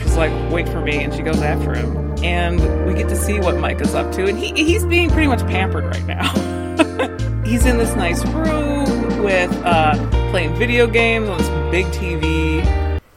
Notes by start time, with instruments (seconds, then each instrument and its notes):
0.05 fingered electric bass A#1, grand piano A#2 A#3 D4 F4, tonewheel organ D3 G3 C4, kick, crash, tambourine
0.10 grand piano G4
0.50 closed hi-hat
0.82 tonewheel organ C#4
0.90 tonewheel organ D4, closed hi-hat, tambourine
1.25 tonewheel organ B3
1.32 fingered electric bass D2, tonewheel organ D3 G#3 C4, grand piano D3 A#3 D4 F4, snare, closed hi-hat, tambourine
1.36 grand piano G#4
1.75 tonewheel organ A#3, closed hi-hat, tambourine
1.96 tonewheel organ D4
2.16 fingered electric bass D2, tonewheel organ D4, closed hi-hat
2.51 tonewheel organ F4
2.57 fingered electric bass D#2, grand piano D#3 A#3 D4 D#4 G4, tonewheel organ F3 G3 D5, kick, closed hi-hat, tambourine
2.62 tonewheel organ D#4
3.00 tonewheel organ F4, closed hi-hat
3.16 tonewheel organ F#4
3.22 tonewheel organ G4
3.42 tonewheel organ F4, closed hi-hat, tambourine
3.83 grand piano A#3 D4 D#4 E4, tonewheel organ D#4, snare, closed hi-hat, tambourine
3.93 grand piano F4
4.26 tonewheel organ F4, closed hi-hat, tambourine
4.50 tonewheel organ G4
4.67 fingered electric bass E2, tonewheel organ F4, closed hi-hat
5.07 fingered electric bass F2, tonewheel organ G3 A3, grand piano C4 D#4 F4, kick, closed hi-hat, tambourine
5.11 tonewheel organ D#4, grand piano A4
5.52 tonewheel organ A4, closed hi-hat
5.74 tonewheel organ C5
5.93 closed hi-hat, tambourine
6.33 grand piano C4 D#4 F4, snare, closed hi-hat, tambourine
6.37 grand piano C5
6.77 tonewheel organ A4, closed hi-hat, tambourine
7.18 fingered electric bass A1, tonewheel organ C5, closed hi-hat
7.43 tonewheel organ C5
7.60 fingered electric bass A#1, grand piano A#2 A#3 D4 F4 A4, tonewheel organ A#3 C4 D4, kick, snare, tambourine
7.65 tonewheel organ D5
7.83 snare
8.06 tonewheel organ D5
8.25 snare
8.45 snare, tambourine
8.49 tonewheel organ A#4
8.68 tonewheel organ C5
8.84 grand piano A#3 D4 F4, snare, tambourine
8.89 grand piano A#4, tonewheel organ A#4
9.09 snare
9.30 tonewheel organ A4, tambourine
9.51 snare
9.71 fingered electric bass A1, snare
9.93 snare
10.11 fingered electric bass A#1, grand piano A#2 D4 F4 G4 A#4, clean electric guitar A#4, tonewheel organ G5, kick, closed hi-hat, tambourine
10.15 tonewheel organ A#4 F5 D6
10.55 closed hi-hat
10.97 clean electric guitar C5, closed hi-hat, tambourine
11.33 grand piano C4, clean electric guitar A4
11.38 fingered electric bass D2, grand piano D3 F4 G#4 A#4, clean electric guitar A#4, tonewheel organ G#5, snare, closed hi-hat, tambourine
11.43 grand piano D4
11.80 closed hi-hat, tambourine
12.22 fingered electric bass D2, clean electric guitar A#4, closed hi-hat
12.59 grand piano D4, clean electric guitar F#4
12.63 fingered electric bass D#2, grand piano D#3 D#4 G4 A#4, tonewheel organ G4 D5 G5, clean electric guitar G4, kick, closed hi-hat, tambourine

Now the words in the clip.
She's like, wait for me. And she goes after him. And we get to see what Micah's up to. And he, he's being pretty much pampered right now. he's in this nice room with uh, playing video games on this big TV.